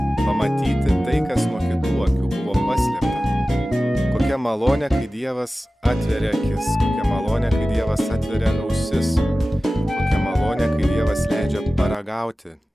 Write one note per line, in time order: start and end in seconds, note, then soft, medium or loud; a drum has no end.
0.00 0.16 C#2 medium
0.00 0.18 G#5 medium
0.17 0.29 C#2 medium
0.17 0.88 F3 medium
0.17 0.32 F3 medium
0.17 0.32 A#3 medium
0.17 0.88 C#4 medium
0.17 0.89 D#4 medium
0.17 0.32 D#4 medium
0.17 0.32 G#4 medium
0.17 0.88 A#4 medium
0.17 0.42 A#5 medium
0.17 closed hi-hat medium
0.41 0.64 C#3 medium
0.41 0.67 G#5 medium
0.41 closed hi-hat soft
0.65 0.87 C#2 medium
0.65 0.79 F3 medium
0.65 0.79 A#3 medium
0.65 0.80 D#4 medium
0.65 0.80 G#4 medium
0.65 0.88 F5 medium
0.65 closed hi-hat medium
0.89 1.00 F#2 medium
0.89 1.27 F3 medium
0.89 1.03 F3 medium
0.89 1.27 F#3 medium
0.89 1.03 A#3 medium
0.89 1.27 C#4 medium
0.89 1.03 C#4 medium
0.89 1.04 F4 medium
0.89 1.27 A#4 medium
0.89 1.79 F#5 medium
0.89 kick medium
0.89 closed hi-hat medium
1.12 1.23 D#3 medium
1.12 kick medium
1.12 closed hi-hat medium
1.23 muted fingered electric bass stroke soft
1.35 1.47 A#2 medium
1.35 1.74 F3 medium
1.35 1.50 F3 soft
1.35 1.74 F#3 medium
1.35 1.50 A#3 medium
1.35 1.74 C#4 soft
1.35 1.51 C#4 medium
1.35 1.51 F4 medium
1.35 1.74 C#5 medium
1.35 snare medium
1.35 closed hi-hat medium
1.59 1.83 F2 medium
1.59 1.74 A#3 soft
1.59 1.74 C#4 soft
1.59 1.74 F4 soft
1.59 closed hi-hat medium
1.83 2.05 C#2 medium
1.83 1.98 F3 medium
1.83 2.54 F#3 medium
1.83 1.98 A#3 medium
1.83 2.54 C#4 medium
1.83 1.98 C#4 medium
1.83 2.54 F4 medium
1.83 1.98 F4 medium
1.83 2.54 A#4 medium
1.83 closed hi-hat medium
2.07 2.29 C2 medium
2.07 kick medium
2.07 closed hi-hat medium
2.31 2.45 F3 medium
2.31 2.45 A#3 medium
2.31 2.45 C#4 medium
2.31 2.46 F4 medium
2.31 closed hi-hat medium
2.54 2.65 B1 medium
2.54 2.69 D#3 medium
2.54 2.93 G#3 medium
2.54 2.69 G#3 medium
2.54 2.93 C#4 medium
2.54 2.69 C#4 medium
2.54 2.93 D#4 medium
2.54 2.69 F#4 medium
2.54 2.93 B4 medium
2.54 2.98 A#5 loud
2.54 kick medium
2.54 closed hi-hat medium
2.67 muted fingered electric bass stroke soft
2.78 2.89 B2 medium
2.78 kick medium
2.78 closed hi-hat medium
3.01 3.12 B1 medium
3.01 3.16 D#3 medium
3.01 3.40 G#3 medium
3.01 3.16 G#3 medium
3.01 3.40 C#4 medium
3.01 3.16 C#4 medium
3.01 3.40 D#4 soft
3.01 3.16 F#4 medium
3.01 3.40 B4 medium
3.01 3.49 G#5 loud
3.01 snare loud
3.01 closed hi-hat medium
3.24 3.47 B1 medium
3.24 3.40 G#3 soft
3.24 3.40 C#4 soft
3.24 3.39 F#4 soft
3.24 closed hi-hat medium
3.48 3.59 B1 medium
3.48 3.63 D#3 medium
3.48 4.20 G#3 medium
3.48 3.64 G#3 medium
3.48 4.18 C#4 medium
3.48 3.64 C#4 medium
3.48 4.20 D#4 medium
3.48 3.64 F#4 medium
3.48 4.20 B4 medium
3.48 3.73 F5 medium
3.48 closed hi-hat medium
3.71 3.94 B2 medium
3.71 3.87 G#3 soft
3.71 3.87 C#4 soft
3.71 3.87 F#4 soft
3.71 4.19 D#5 medium
3.71 closed hi-hat medium
3.95 4.17 B1 medium
3.95 4.10 D#3 medium
3.95 4.11 G#3 medium
3.95 4.11 C#4 medium
3.95 4.11 F#4 medium
3.95 closed hi-hat soft
4.19 4.29 C#2 medium
4.19 4.27 C4 medium
4.19 4.28 C4 medium
4.19 4.27 C#4 medium
4.19 4.28 C#4 medium
4.19 4.27 F4 medium
4.19 4.28 F4 medium
4.19 4.28 F5 medium
4.19 kick medium
4.19 snare medium
4.66 4.76 C#2 medium
4.66 4.74 C4 medium
4.66 4.75 C4 medium
4.66 4.74 C#4 medium
4.66 4.75 C#4 medium
4.66 4.74 F4 medium
4.66 4.75 F4 medium
4.66 4.75 F5 medium
4.66 kick medium
4.66 snare medium
4.90 4.99 C#2 medium
4.90 4.98 C4 medium
4.90 4.98 C#4 medium
4.90 4.99 C#4 medium
4.90 4.98 F4 medium
4.90 4.98 F5 medium
4.90 kick medium
4.90 snare medium
5.85 6.07 A1 medium
5.85 6.00 E3 medium
5.85 6.24 A3 medium
5.85 6.00 B3 medium
5.85 6.00 C#4 medium
5.85 6.24 C#4 medium
5.85 6.00 G#4 medium
5.85 6.24 G#4 medium
5.85 6.24 B4 medium
5.85 kick loud
5.85 crash medium
6.09 kick medium
6.09 snare soft
6.09 closed hi-hat medium
6.20 6.31 A1 medium
6.32 6.47 E3 medium
6.32 6.71 A3 medium
6.32 6.48 B3 medium
6.32 6.71 C#4 medium
6.32 6.48 C#4 medium
6.32 6.71 G#4 medium
6.32 6.48 G#4 medium
6.32 6.71 B4 medium
6.32 muted fingered electric bass stroke soft
6.32 snare medium
6.32 closed hi-hat medium
6.44 6.55 G#1 medium
6.56 7.04 A5 medium
6.56 closed hi-hat medium
6.67 6.90 A1 medium
6.80 6.95 E3 medium
6.80 7.52 A3 medium
6.80 6.95 B3 medium
6.80 7.52 C#4 medium
6.80 6.95 C#4 medium
6.80 7.52 G#4 medium
6.80 6.95 G#4 medium
6.80 7.51 B4 medium
6.80 kick medium
6.80 closed hi-hat medium
7.03 7.15 A1 medium
7.03 7.19 B3 soft
7.03 7.19 C#4 soft
7.03 7.18 G#4 soft
7.03 7.29 G#5 medium
7.03 kick medium
7.03 closed hi-hat medium
7.27 7.51 G#1 medium
7.27 7.50 E5 medium
7.27 closed hi-hat medium
7.51 7.73 F#1 medium
7.51 7.65 A3 medium
7.51 7.90 A3 medium
7.51 7.66 B3 medium
7.51 7.66 E4 medium
7.51 7.90 E4 medium
7.51 7.66 G#4 medium
7.51 7.90 G#4 medium
7.51 7.90 B4 medium
7.51 8.18 E5 medium
7.51 kick medium
7.51 closed hi-hat medium
7.74 kick medium
7.74 snare soft
7.74 closed hi-hat medium
7.87 7.98 F#1 medium
7.98 8.37 A3 medium
7.98 8.13 A3 medium
7.98 8.13 B3 medium
7.98 8.37 E4 medium
7.98 8.13 E4 medium
7.98 8.37 G#4 medium
7.98 8.14 G#4 medium
7.98 8.37 C#5 medium
7.98 muted fingered electric bass stroke soft
7.98 snare loud
7.98 closed hi-hat medium
8.11 8.22 E1 medium
8.22 8.37 B3 soft
8.22 8.37 E4 soft
8.22 8.37 G#4 medium
8.22 closed hi-hat medium
8.34 8.56 F#1 medium
8.46 9.17 A3 medium
8.46 8.60 A3 medium
8.46 8.61 B3 medium
8.46 9.17 E4 medium
8.46 8.61 E4 medium
8.46 9.17 G#4 medium
8.46 8.61 G#4 medium
8.46 8.68 C#5 medium
8.46 kick medium
8.46 closed hi-hat medium
8.69 8.81 F#1 medium
8.69 8.84 B3 soft
8.69 8.84 E4 medium
8.69 8.84 G#4 medium
8.69 9.13 C#5 medium
8.69 closed hi-hat medium
8.93 9.18 E2 medium
8.93 9.08 A3 medium
8.93 9.08 B3 medium
8.93 9.08 E4 medium
8.93 9.09 G#4 medium
8.93 closed hi-hat medium
9.16 9.39 F#1 medium
9.16 9.31 F#3 medium
9.16 9.55 B3 medium
9.16 9.31 C#4 medium
9.16 9.55 D4 medium
9.16 9.32 D4 medium
9.16 9.55 A4 medium
9.16 9.32 A4 medium
9.16 9.55 C#5 medium
9.16 kick loud
9.16 closed hi-hat medium
9.40 kick medium
9.40 snare soft
9.40 closed hi-hat medium
9.52 9.63 F#1 medium
9.64 9.78 F#3 medium
9.64 10.03 B3 medium
9.64 9.78 C#4 medium
9.64 10.03 D4 medium
9.64 9.79 D4 medium
9.64 10.03 A4 medium
9.64 9.79 A4 medium
9.64 10.03 B4 medium
9.64 snare loud
9.64 closed hi-hat medium
9.76 9.87 A1 medium
9.87 10.03 C#4 soft
9.87 10.02 D4 soft
9.87 10.02 A4 soft
9.87 10.33 G5 loud
9.87 closed hi-hat medium
10.00 10.22 F#1 medium
10.11 10.26 F#3 medium
10.11 10.83 B3 medium
10.11 10.26 C#4 medium
10.11 10.82 D4 medium
10.11 10.26 D4 medium
10.11 10.83 A4 medium
10.11 10.26 A4 medium
10.11 10.83 C#5 medium
10.11 kick medium
10.11 closed hi-hat medium
10.32 10.46 F#1 medium
10.32 10.50 A4 medium
10.32 10.58 F#5 medium
10.32 kick medium
10.32 closed hi-hat medium
10.36 10.50 C#4 soft
10.36 10.50 D4 soft
10.57 10.85 D#2 medium
10.57 10.79 D5 medium
10.57 snare soft
10.57 closed hi-hat medium
10.80 11.05 E1 medium
10.80 10.97 F#3 medium
10.80 11.21 G#3 medium
10.80 10.97 C#4 medium
10.80 11.21 D4 medium
10.80 10.97 D4 medium
10.80 11.21 F#4 medium
10.80 10.97 G#4 medium
10.80 11.48 D5 medium
10.80 11.21 D5 medium
10.80 kick loud
10.80 closed hi-hat medium
11.07 kick medium
11.07 closed hi-hat medium
11.18 11.29 E1 medium
11.30 11.44 F#3 medium
11.30 11.69 G#3 medium
11.30 11.44 C#4 medium
11.30 11.45 D4 medium
11.30 11.69 D4 medium
11.30 11.69 F#4 soft
11.30 11.45 G#4 medium
11.30 11.69 G#4 medium
11.30 snare loud
11.30 closed hi-hat medium
11.42 11.53 D2 medium
11.54 11.69 C#4 soft
11.54 11.68 D4 soft
11.54 11.68 G#4 soft
11.54 closed hi-hat medium
11.66 11.88 E1 medium
11.78 11.92 F#3 medium
11.78 11.95 G#3 medium
11.78 11.92 C#4 medium
11.78 11.92 D4 medium
11.78 11.95 D4 medium
11.78 11.95 F#4 medium
11.78 11.92 G#4 medium
11.78 11.95 E5 medium
11.78 kick medium
11.78 snare soft
11.78 closed hi-hat medium